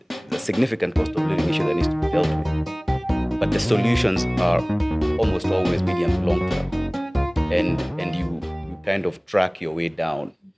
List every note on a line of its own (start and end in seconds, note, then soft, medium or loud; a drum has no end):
0.10 snare medium
0.32 snare medium
0.53 snare medium
0.96 1.04 D#2 loud
0.96 1.09 D#4 medium
0.96 kick medium
0.96 closed hi-hat medium
1.17 1.34 D#3 medium
1.17 1.43 D#4 medium
1.17 closed hi-hat medium
1.38 1.47 D#2 medium
1.38 snare medium
1.38 closed hi-hat medium
1.50 1.67 D#3 medium
1.59 1.86 F4 medium
1.59 closed hi-hat soft
1.80 2.07 D#3 medium
1.80 kick medium
1.80 closed hi-hat medium
2.02 2.29 G4 medium
2.02 kick medium
2.02 closed hi-hat medium
2.13 2.22 D#3 medium
2.23 2.41 D#2 loud
2.23 snare loud
2.23 closed hi-hat medium
2.45 2.62 D#2 medium
2.45 2.58 D#4 medium
2.45 closed hi-hat soft
2.66 2.79 D#4 medium
2.66 closed hi-hat medium
2.88 2.96 C2 medium
2.88 3.01 G4 medium
2.88 kick medium
2.88 snare soft
2.88 closed hi-hat soft
3.09 3.35 B1 medium
3.09 3.22 D#4 medium
3.09 kick medium
3.09 closed hi-hat medium
3.30 3.57 D#4 medium
3.30 closed hi-hat medium
3.41 3.64 G#1 medium
3.52 snare medium
3.52 closed hi-hat medium
3.63 4.06 B2 medium
3.73 3.99 F4 medium
3.73 closed hi-hat soft
3.94 kick medium
3.94 snare soft
3.94 closed hi-hat medium
4.16 4.59 B1 medium
4.16 4.42 F#4 medium
4.16 snare soft
4.16 closed hi-hat soft
4.37 snare medium
4.37 closed hi-hat medium
4.59 4.72 D#4 medium
4.59 closed hi-hat soft
4.69 4.78 G#2 medium
4.80 4.93 D#4 medium
4.80 kick medium
4.80 closed hi-hat medium
4.91 5.17 D#2 medium
5.01 5.15 F#4 medium
5.01 kick medium
5.01 snare soft
5.01 closed hi-hat medium
5.22 5.31 F#1 loud
5.22 5.36 D#4 medium
5.22 kick medium
5.22 closed hi-hat medium
5.44 5.61 F#2 medium
5.44 5.70 D#4 medium
5.44 closed hi-hat medium
5.65 5.74 F#1 medium
5.65 snare medium
5.65 closed hi-hat medium
5.77 5.94 F#2 medium
5.87 6.13 F4 medium
5.87 closed hi-hat medium
6.08 6.34 F#2 medium
6.08 kick loud
6.08 snare soft
6.08 closed hi-hat medium
6.30 6.56 F#4 medium
6.30 kick medium
6.30 closed hi-hat medium
6.41 6.49 F#2 medium
6.51 6.68 F#1 loud
6.51 snare medium
6.51 closed hi-hat medium
6.72 6.89 F#1 medium
6.72 6.85 D#4 medium
6.72 closed hi-hat medium
6.93 7.07 C#4 medium
6.93 snare soft
6.93 closed hi-hat medium
7.15 7.23 C#2 medium
7.15 7.28 F4 medium
7.15 kick medium
7.15 closed hi-hat soft
7.36 7.62 D#2 loud
7.36 7.50 D#4 medium
7.36 kick medium
7.36 closed hi-hat medium
7.57 7.84 D#4 medium
7.57 closed hi-hat medium
7.68 7.91 C2 medium
7.78 snare medium
7.78 closed hi-hat medium
7.89 8.32 D#3 medium
8.00 8.26 F4 medium
8.00 closed hi-hat soft
8.21 kick medium
8.21 closed hi-hat medium
8.42 8.85 D#2 medium
8.42 8.68 G4 medium
8.42 snare soft
8.42 closed hi-hat medium
8.63 kick medium
8.85 8.98 D#4 medium
8.91 9.04 C3 medium
8.91 mid tom medium
9.06 9.25 C#2 medium
9.06 9.19 D#4 medium
9.06 kick medium
9.06 mid tom medium
9.20 snare medium
9.27 9.46 D#2 medium
9.27 9.40 G4 medium
9.34 floor tom medium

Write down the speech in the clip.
the significant cost of living issue that needs to be dealt with. But the solutions are almost always medium to long term, and and you you kind of track your way down